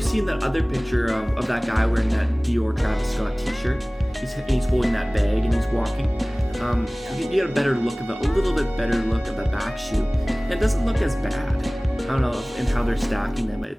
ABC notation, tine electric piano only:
X:1
M:4/4
L:1/16
Q:"Swing 16ths" 1/4=88
K:Fblyd
V:1 name="Tine electric piano"
[B,DEG]8- [B,DEG]2 [B,DEA]2 [B,DEG] z3 | [^G,=B,^D^F]8- [G,B,DF]2 [G,B,D^G]2 [G,B,DF] z3 | [^G,=B,^D^F]8- [G,B,DF]2 [G,B,D^G]2 [G,B,DF] z3 | [B,DEG]8- [B,DEG]2 [B,DEA]2 [B,DEG] z3 |
[B,DEG]8- [B,DEG]2 [B,DEA]2 [B,DEG] z3 |]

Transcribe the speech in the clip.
see in that other picture um, of that guy wearing that Dior Travis Scott T-shirt, he's and he's holding that bag and he's walking. Um, you, get- you get a better look of it, a little bit better look of the back shoe, and it doesn't look as bad. I don't know if, in how they're stacking them. It